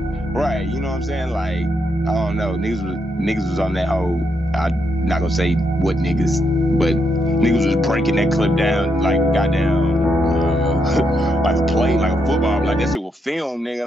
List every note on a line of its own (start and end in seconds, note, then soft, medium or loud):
0.00 12.95 C#2 medium
0.00 12.95 E3 medium
0.00 12.95 G#3 medium
0.00 12.10 E4 medium
0.00 12.10 C#5 medium
0.00 12.12 F#5 medium
10.03 12.95 E2 medium
12.08 12.95 A3 medium
12.08 12.95 D4 medium
12.08 12.95 A5 medium
12.68 12.95 C#5 medium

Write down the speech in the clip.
right? You know what I'm saying? Like, I don't know, niggas was niggas was on that whole. I'm not gonna say what niggas, but niggas was breaking that clip down like goddamn, uh, like a play, like a football, like that shit was film, nigga.